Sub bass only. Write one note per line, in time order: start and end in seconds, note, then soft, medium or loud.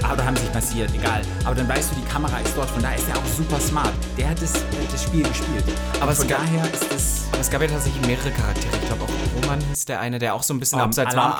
0.01 0.97 F#1 loud
0.98 1.39 F#2 medium
1.41 2.53 A#1 loud
2.55 2.79 G#1 loud
2.80 4.04 A#1 loud
4.02 4.18 B1 medium
4.20 5.23 B1 loud
5.24 5.58 B1 loud
5.59 6.29 B1 loud
6.99 8.11 G#1 loud
8.13 8.37 F#1 loud
8.38 9.62 G#1 loud
9.60 9.75 F#1 medium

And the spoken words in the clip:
Ah, oder haben sich massiert, egal. Aber dann weißt du, die Kamera ist dort. Von daher ist er auch super smart. Der hat das, äh, das Spiel gespielt. Aber es von gab- daher ist es. Aber es gab ja tatsächlich mehrere Charaktere. Ich glaube auch Roman hieß der eine, der auch so ein bisschen Oh, abseits war.